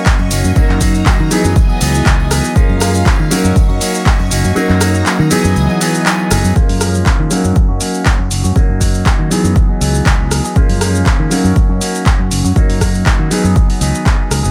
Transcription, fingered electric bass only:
0.19 0.28 F#2 medium
0.31 0.41 F#1 loud
0.44 0.53 F#2 loud
0.70 1.01 F#2 medium
1.20 1.28 D#3 loud
1.31 muted fingered electric bass stroke soft
1.44 1.53 F#2 loud
1.81 2.00 C#2 medium
2.06 2.39 C#2 loud
2.56 muted fingered electric bass stroke soft
2.69 3.01 F#2 loud
3.19 3.28 D#3 loud
3.31 muted fingered electric bass stroke soft
3.44 3.53 F#2 medium
3.69 3.78 F#2 loud
4.19 4.28 F#2 loud
4.30 4.41 F#1 loud
4.44 4.53 F#2 loud
4.56 muted fingered electric bass stroke soft
4.69 5.01 F#2 loud
5.19 5.28 D#3 loud
5.31 muted fingered electric bass stroke soft
5.44 5.53 F#2 medium
5.56 5.66 C#2 medium
6.31 6.41 F#1 medium
6.44 6.53 F#2 medium
6.69 7.01 F#2 medium
7.19 7.28 D#3 medium
7.31 muted fingered electric bass stroke soft
7.44 7.53 F#2 medium
7.69 7.78 F#2 loud
8.19 8.28 F#2 medium
8.31 8.41 F#1 medium
8.44 8.53 F#2 loud
8.69 9.01 F#2 medium
9.19 9.28 D#3 medium
9.31 muted fingered electric bass stroke soft
9.44 9.53 F#2 medium
9.81 10.00 C#2 medium
10.06 10.39 C#2 medium
10.56 muted fingered electric bass stroke soft
10.69 11.01 F#2 medium
11.19 11.28 D#3 loud
11.31 muted fingered electric bass stroke soft
11.44 11.53 F#2 medium
11.69 11.78 F#2 loud
12.19 12.28 F#2 medium
12.31 12.41 F#1 loud
12.44 12.53 F#2 medium
12.69 13.01 F#2 loud
13.19 13.28 D#3 medium
13.31 muted fingered electric bass stroke soft
13.44 13.53 F#2 medium
13.81 13.91 C#2 medium
14.30 14.41 C#2 medium
14.44 14.51 F#1 medium

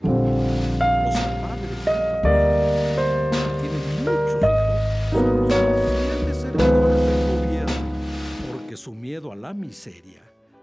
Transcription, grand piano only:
0.04 4.40 D3 soft
0.04 4.42 F3 soft
0.04 2.23 G3 soft
0.09 4.43 C4 soft
0.81 1.91 F5 medium
1.87 2.21 D#5 medium
2.24 4.42 G3 soft
2.24 4.43 A#3 soft
2.24 2.99 D5 medium
2.97 4.08 C5 medium
4.07 4.40 A#4 medium
4.43 5.54 D#5 medium
5.12 6.59 F#3 soft
5.12 6.60 A#3 soft
5.12 6.58 D#4 medium
5.18 6.61 B3 medium
5.51 6.63 C#5 medium
6.54 8.71 D#3 soft
6.54 8.71 F3 soft
6.59 8.71 G#3 soft
6.59 8.36 B4 medium
6.65 8.71 B3 soft

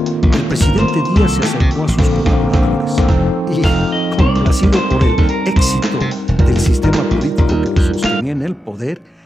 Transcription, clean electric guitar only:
0.62 0.77 A#4 loud
0.79 1.17 C5 loud
1.17 1.45 A4 medium
1.44 1.85 G4 medium
3.65 3.92 F5 loud
3.92 4.17 D#5 loud
4.20 4.75 D5 loud
4.75 5.03 C5 medium
5.02 5.29 A4 medium
5.30 5.58 A#4 medium
5.57 6.08 C5 medium
8.05 8.21 F5 medium

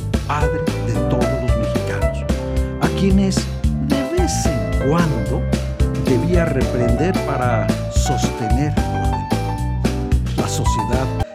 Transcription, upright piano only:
0.42 0.97 B4 loud
0.94 1.30 D3 medium
0.94 1.30 G3 medium
0.94 1.31 B3 medium
0.94 1.23 D5 loud
1.23 1.50 E5 loud
1.49 1.90 D5 loud
1.89 2.01 B4 medium
2.01 2.06 E5 loud
2.22 2.29 D5 medium
2.28 4.41 E3 medium
2.28 4.41 G3 soft
2.28 4.42 C4 medium
2.28 3.60 C5 medium
3.92 4.20 E5 medium
4.19 4.44 G5 loud
4.44 5.77 E3 medium
4.44 5.78 A3 medium
4.44 5.78 C4 medium
4.44 4.79 E5 loud
4.81 5.15 C5 medium
5.17 5.67 C5 medium
5.79 6.04 E3 soft
5.79 6.04 A3 soft
5.79 6.04 C4 medium
6.36 6.63 E5 medium
6.60 6.97 F#3 medium
6.60 6.97 A3 soft
6.60 6.98 D4 medium
6.60 6.80 D5 medium
6.80 6.98 E5 medium
6.97 7.14 F#5 medium
7.15 7.34 E5 medium
7.33 7.52 F#5 medium
7.51 7.69 E5 medium
7.69 8.03 D5 medium
8.06 8.40 F#5 medium
8.42 8.75 F#5 medium
8.76 9.12 G3 medium
8.76 9.13 B3 medium
8.76 9.13 D4 medium
8.76 8.93 G5 loud
8.94 9.13 G5 loud
9.13 9.31 A5 loud
9.31 9.49 G5 loud
9.49 9.74 A5 medium
9.84 10.09 G3 medium
9.84 10.09 B3 soft
9.84 10.09 D4 medium
10.38 10.64 G5 medium
10.66 10.80 B5 loud
10.79 11.17 A5 loud
10.92 11.23 A3 medium
10.92 11.23 C4 medium
10.92 11.23 E4 medium
11.19 11.23 G5 loud

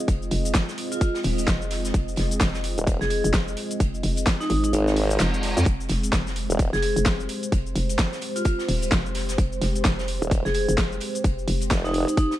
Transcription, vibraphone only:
0.92 0.98 F4 medium
1.01 1.10 F4 medium
3.01 3.07 G#4 medium
3.10 3.19 G#4 medium
4.41 4.47 D#4 medium
4.50 4.59 D#4 medium
4.64 4.70 D#4 medium
4.73 4.82 D#4 medium
6.73 6.79 G#4 medium
6.82 6.91 G#4 medium
8.36 8.42 F4 medium
8.45 8.54 F4 medium
10.45 10.51 G#4 medium
10.55 10.63 G#4 medium
11.85 11.91 D#4 medium
11.94 12.03 D#4 medium
12.08 12.14 D#4 medium
12.17 12.26 D#4 medium

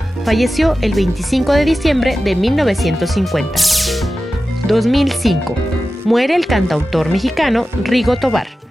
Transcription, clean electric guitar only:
2.00 2.05 F5 medium
2.17 2.46 G5 loud
2.47 2.76 G5 loud
2.79 3.09 F5 medium
3.10 3.15 D#5 medium
3.25 3.39 D#5 medium
3.40 3.54 D5 medium
3.55 4.13 D#5 medium
4.48 4.96 C5 medium
4.95 5.00 D5 loud
5.11 5.16 D5 medium
5.26 5.42 F5 loud
5.42 5.55 C5 medium
5.56 5.66 G4 loud
5.56 5.66 C5 medium
5.56 5.66 D#5 medium
5.72 5.82 G4 loud
5.72 5.82 C5 medium
5.72 5.82 D#5 medium
6.49 6.59 G4 medium
6.49 6.59 C5 medium
6.49 6.59 D#5 medium

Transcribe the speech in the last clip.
Falleció el 25 de diciembre de 1950. 2005. Muere el cantautor mexicano Rigo Tobar,